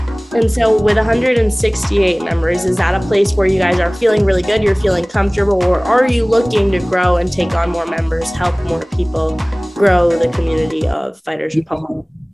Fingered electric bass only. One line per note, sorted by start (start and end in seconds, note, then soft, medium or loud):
0.42 0.51 E2 medium
0.55 0.62 E2 loud
0.79 0.86 E1 loud
0.89 1.14 E1 medium
1.13 1.22 E2 loud
1.60 1.69 B1 medium
1.73 1.80 B1 medium
2.31 2.40 B1 loud
2.44 2.51 B1 medium
2.68 2.75 B2 loud
3.02 3.11 B1 loud
3.49 3.58 F#1 medium
3.62 3.69 F#2 medium
4.20 4.29 E2 loud
4.33 4.40 E2 medium
4.56 4.64 E1 loud
4.67 4.92 E1 medium
4.91 5.00 E2 loud
5.27 5.35 E1 medium
5.38 5.47 E2 medium
6.09 6.18 B1 loud
6.22 6.29 B1 loud
6.45 6.53 B2 loud
6.56 6.81 B2 medium
6.80 6.89 B1 loud
7.27 7.36 F#1 medium
7.40 7.47 F#2 medium
7.98 8.07 E2 loud
8.11 8.18 E2 medium
8.34 8.42 E1 loud
8.69 8.77 E2 loud
9.16 9.25 B1 medium
9.29 9.36 B1 medium
9.87 9.96 B1 loud
10.00 10.07 B1 loud
10.23 10.31 B2 loud
10.34 10.59 B2 medium
10.58 10.66 B1 loud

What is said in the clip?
And so, with 168 members, is that a place where you guys are feeling really good? You're feeling comfortable, or are you looking to grow and take on more members, help more people grow the community of Fighters Republic?